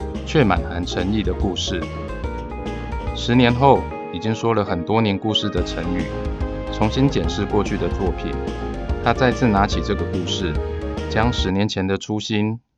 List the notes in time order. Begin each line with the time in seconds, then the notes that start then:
Already playing: D#3 G#3 C4 G4
0.00 C#2 G#3 D#4 G4 A#4
0.15 C2 C5 D#5, snare, closed hi-hat
0.41 D#5 G5, closed hi-hat
0.56 D#2 D#3 G#3 C#4 D#4 F4 C#5, kick, closed hi-hat
0.83 A#1, closed hi-hat
0.91 G#3 D#4 F4 G4
0.99 C2, snare, closed hi-hat
1.24 C#2, kick, closed hi-hat
1.32 G#3 D#4 F4 A#4
1.40 F2, kick, closed hi-hat
1.66 C#2 G#3 D#4 F4 C#5, closed hi-hat
1.81 D#2 C#5, snare, closed hi-hat
1.95 G#3 D#4 F4 C#5
2.08 G#1 C5, closed hi-hat
2.23 A#1 A#2 D3 G#3 A#3 B3 D4 G#4 A#4 B4, kick, closed hi-hat
2.37 snare
2.49 B1 G#4, closed hi-hat
2.57 A#3 D4 G#4 B4
2.65 A#1 G#4, snare, closed hi-hat
2.91 G#1 A#4, kick, closed hi-hat
2.99 A#3 D4 G#4 B4, snare
3.07 A#1 G#4, kick, closed hi-hat
3.33 D2 A#3 D4 G#4 B4 D5, closed hi-hat
3.48 D#2, snare, closed hi-hat
3.61 A#3 D4 G#4 A#4
3.75 D2 A#4, closed hi-hat
3.90 D#3 A#3 C#4 D#4 G#4 C#5
4.24 A#3 D#4 G#4 C#5
4.66 A#3 D#4 G#4 D#5
4.99 A#3 D#4 G#4 C#5
5.28 A#3 D#4 G#4 C#5
5.42 G#4 C5 D#5
5.57 G#1 G#2 D#3 G#3 C4 D#4 G#4, kick, crash
5.71 snare
5.83 G1 C4 D#4 G#4 C5, ride
5.99 A#1, snare, ride
6.12 C4 D#4 G#4
6.25 G#1 A#4, kick, ride
6.41 G1 C4 D#4 G#4 C5, kick, ride
6.66 G#1 C4 D#4 G#4, ride
6.82 C2, snare, ride
6.95 C4 D#4 G#4
7.08 G1 G#4, ride
7.23 F1 F3 C4 F4 G#4, kick, ride
7.49 A#1 C4 F4 G4 A#4, ride
7.65 G#1 F4 G#4 C5, snare, ride
7.78 C4 F4 A#4
7.91 F1, kick, ride
7.99 snare
8.06 G1 C4 F4 G#4, kick, ride
8.32 C2 C4 F4 A#4, ride
8.47 A#1, snare, ride
8.61 C4 F4 G#4
8.74 G1 G#4 D5 F5, ride
8.88 F1 F3 G#3 A#3 D4 F4 A#4, kick, ride
9.03 snare
9.15 C2 G#3 A#3 D4 F4 G#4 A#4 D5, ride
9.31 A#1, snare, ride
9.43 G#3 A#3 D4 F4 A#4
9.56 G#1 C5, kick, ride
9.72 A#1 G#3 A#3 D4 F4 G#4 A#4 C5 D5, kick, ride
9.98 F2 G#3 A#3 D4 F4 A#4, ride
10.13 G2, snare, ride
10.26 G#3 A#3 D4 F4 A#4
10.40 D2 A#4, ride
10.55 D#2 D#3 G#3 D#4 G#4 A#4, kick, ride
10.81 C#2 D#4 G#4 C#5, ride
10.97 D#2 D#4 A#4, snare, ride
11.10 D#4 G#4 A#4
11.23 F2, kick, ride
11.38 D#2 D#3 G3 A#3 D#4 G4 A#4, kick, ride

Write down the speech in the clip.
却满含诚意的故事。十年后，已经说了很多年故事的成语，重新检视过去的作品，他再次拿起这个故事，将十年前的初心